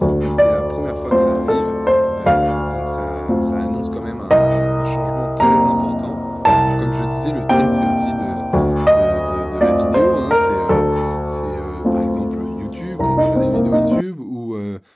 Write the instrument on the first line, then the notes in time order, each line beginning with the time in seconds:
grand piano
0.01 D2
0.38 D5
1.11 A3 C4 F4 C5
1.48 A4
1.87 C5
2.26 D2 F5
3.29 A3 C4 F4
4.31 C2 D#5
5.40 A#3 C4 G4 A#5
6.45 C2 A5
7.49 A#3 C4 G4 G5
8.53 D2
8.86 D#5
9.60 A3 C4 F4 D5
9.94 C5
10.31 A#4
10.69 D2 A4
11.85 A3 C4 F4
12.99 C2 A#5
13.17 D#4 D#5
13.36 C4 C5
13.54 A#3 A#4
13.72 D#4 D#5
13.91 C4 C5